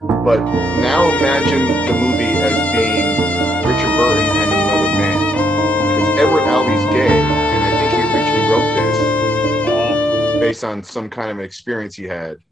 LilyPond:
<<
  \new Staff \with { instrumentName = "Violin" } { \time 4/4 \key c \dorian \tempo 4 = 69 r8 bes'4. f''2 | ees''2 c''2 | a'2 c''4 d''4 | }
  \new Staff \with { instrumentName = "Upright piano" } { \time 4/4 \key c \dorian bes,,16 d'16 f,16 d'16 bes'16 d'16 f,16 d'16 f,16 d'16 f,16 d'16 a'16 d'16 f,16 d'16 | c,16 ees'16 g,16 ees'16 g'16 ees'16 g,16 ees'16 g,16 ees'16 g,16 ees'16 g'16 ees'16 g,16 ees'16 | d,16 d'16 a,16 d'16 f'16 d'16 a,16 d'16 a,16 d'16 a,16 d'16 f'16 d'16 a,16 d'16 | }
>>